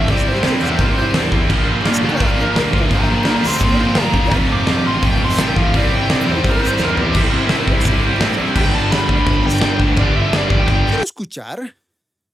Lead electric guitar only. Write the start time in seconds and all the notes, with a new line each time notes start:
0.10 D5
0.28 C5
0.62 E5 G5
0.80 A#4 D5
0.98 C5
2.05 A#4 G5
2.24 A#4 D5
2.42 A#4
2.94 G5 A#5
3.11 G5 A#5
3.29 G5 A#5
3.46 G5 C6
3.63 G5 C6
3.81 G5 C6
3.98 A#5
4.52 D6
4.87 C6
5.04 G5
5.24 C6
5.40 G5
5.56 F5
5.77 D5
5.96 G5
6.13 D5
6.31 C5
6.50 A#4
6.67 C5
6.84 A#4
7.01 G4
8.57 G5
8.74 A5
8.91 B5
9.26 B5
9.46 G5
9.99 D5
10.16 E5
10.34 D5
10.59 G5
10.68 G5